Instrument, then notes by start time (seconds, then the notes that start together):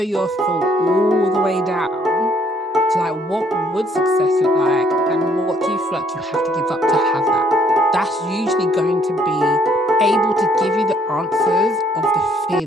santur
0.15 B4
0.39 G#4
0.61 F#4
0.87 E4
1.11 F#4
1.35 G#4
2.05 A4
2.75 A4
3.40 A4
3.51 G#4
3.95 F#4
4.44 E4
4.66 F#4
4.91 E4
4.98 E4
5.06 E4
5.12 E4
5.21 E4
5.27 E4
5.61 C#5
6.34 B4
6.82 A4
6.88 G#4
6.94 A4
7.27 G#4
7.51 A4
7.69 A4
7.76 G#4
8.46 F#4
9.18 G#4
9.41 A4
9.66 B4
9.88 A4
10.13 G#4
10.36 A4
10.54 B4
10.61 A4
11.32 A4
11.39 G#4
11.46 A4
12.03 G#4
12.52 F#4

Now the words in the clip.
your thought all the way down to like, what would success look like? And what do you feel like you have to give up to have that? That's usually going to be able to give you the answers of the fear